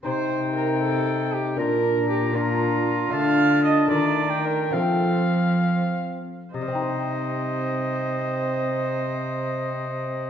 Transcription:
X:1
M:6/8
L:1/16
Q:3/8=71
K:Cdor
V:1 name="Oboe"
g12 | b6 b6 | a6 a3 g3 | f8- f2 z2 |
e12- | e12 |]
V:2 name="Viola"
c4 B2 A4 G2 | B4 G2 F6 | f4 e2 d4 B2 | A6 z6 |
c12- | c12 |]
V:3 name="Trombone"
E12 | D6 D6 | D6 D6 | C8- C2 z2 |
C12- | C12 |]
V:4 name="Lute"
[CE]12 | [B,DF]6 [B,DF]6 | [A,DF]6 [A,DF]6 | [A,CF]12 |
[C,G,CEc]12- | [C,G,CEc]12 |]
V:5 name="Lute" clef=bass
C,12 | B,,12 | D,6 E,6 | F,8- F,2 z2 |
z12 | z12 |]
V:6 name="Cello" clef=bass
C,12 | B,,12 | D,6 E,6 | F,8- F,2 z2 |
C,12- | C,12 |]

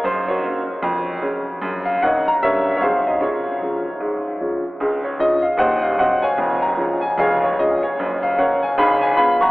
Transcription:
X:1
M:4/4
L:1/16
Q:"Swing" 1/4=151
K:Db
V:1 name="Upright piano"
c2 [GBd]12- [GBd]2 | z2 f2 [deg]2 b2 [Bd=e]3 d [Acf]2 _e2 | [FAd]12- [FAd]2 z2 | z2 d2 e2 f2 [ceg]2 f2 [ceg]2 [dfa]2- |
[dfa]2 b4 a2 [Adf]2 d2 e2 d2 | z2 f2 [Bdg]2 a2 [fa_c']2 a2 [fac']2 [gbd']2 |]
V:2 name="Upright piano" clef=bass
G,,4 [B,D]4 F,,4 [A,D]4 | G,,4 [B,DE]4 [=G,,=G,B,D]4 [A,,_G,A,C]4 | D,4 [F,A,D]4 A,,4 [F,A,D]4 | [D,,D,]4 [F,A,D]4 [E,,,E,,]4 [G,C]4 |
[F,,,F,,]4 [F,A,D]4 [F,,,F,,]4 [F,A,D]4 | [G,,,G,,]4 [B,D]4 [A,,,A,,]4 [A,_CF]4 |]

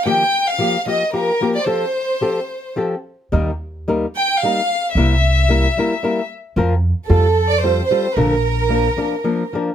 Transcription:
X:1
M:3/4
L:1/16
Q:1/4=111
K:Fmix
V:1 name="Violin section"
g3 f3 e2 B3 d | c8 z4 | z6 g2 f4 | =e8- e2 z2 |
z4 A3 d c2 c2 | B8- B2 z2 |]
V:2 name="Nylon-string guitar"
[E,F,B,FG]2 z2 [F,B,FG]2 [F,B,FG]2 [F,B,FG]2 [F,B,FG]2 | [F,CGA]2 z2 [F,CGA]2 z2 [F,CGA]2 z2 | [E,G,B,EB]2 z2 [G,B,EB]2 z2 [G,B,EB]2 z2 | [C,G,B,=EB]2 z2 [G,B,EB]2 [G,B,EB]2 [G,B,EB]2 z2 |
[F,CFB]2 z2 [G,CFA]2 z2 [G,CFA]2 [G,CFA]2 | [B,,D,F,B,DB]2 z2 [F,B,DB]2 [F,B,DB]2 [F,B,DB]2 [F,B,DB]2 |]
V:3 name="Upright bass" clef=bass
z12 | z12 | E,,8 z4 | C,,8 z4 |
F,,4 F,,8 | B,,,8 z4 |]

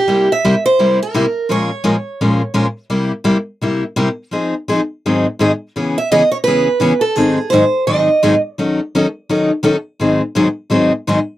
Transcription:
X:1
M:4/4
L:1/16
Q:"Swing" 1/4=169
K:Cphr
V:1 name="Steel-string acoustic guitar"
G2 =e4 c4 B6 | d12 z4 | z16 | z16 |
[K:C#m] z2 e2 d2 c2 B6 A2 | G4 ^B4 d6 z2 | z16 | z16 |]
V:2 name="Steel-string acoustic guitar"
[C,G,B,=EG]2 z2 [C,G,B,EG] z3 [C,G,B,EG]2 z2 [C,G,B,EG] z3 | [B,,F,A,DFB]2 z2 [B,,F,A,DFB] z3 [B,,F,A,DFB]2 z2 [B,,F,A,DFB] z3 | [C,G,B,=EG]2 z2 [C,G,B,EG] z3 [C,G,B,EG]2 z2 [C,G,B,EG] z3 | [F,CEA]2 z2 [F,CEA] z3 [A,,E,_G,CEA]2 z2 [A,,E,G,CEA] z3 |
[K:C#m] [C,E,B,CG]2 z2 [C,E,B,CG] z3 [C,E,B,CG]2 z2 [C,E,B,CG] z3 | [G,,D,F,^B,DG]2 z2 [G,,D,F,B,DG] z3 [G,,D,F,B,DG]2 z2 [G,,D,F,B,DG] z3 | [D,F,CDA]2 z2 [D,F,CDA] z3 [D,F,CDA]2 z2 [D,F,CDA] z3 | [G,,D,F,^B,DG]2 z2 [G,,D,F,B,DG] z3 [G,,D,F,B,DG]2 z2 [G,,D,F,B,DG] z3 |]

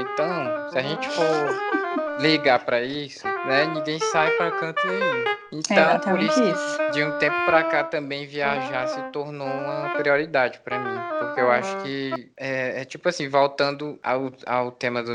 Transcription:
X:1
M:4/4
L:1/8
Q:"Swing" 1/4=237
K:Dphr
V:1 name="Tenor saxophone"
_A G F E D F, _A, C | D E F G _A G F E | D4 z4 | z G F G F E z A |
G B A G z d B c | B _A z3 E D2- | D E2 D2 E D2- | D F2 =E3 z2 |
z2 A, C D E C z | z2 C D E F D z | z4 _A G F E | D C A, G,2 z2 =E |]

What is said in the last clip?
Então, se a gente for ligar para isso, né? Ninguém sai para canto nenhum. Então, por isso, isso, de um tempo para cá também viajar se tornou uma prioridade para mim, porque eu acho que é, é, tipo assim, voltando ao, ao tema do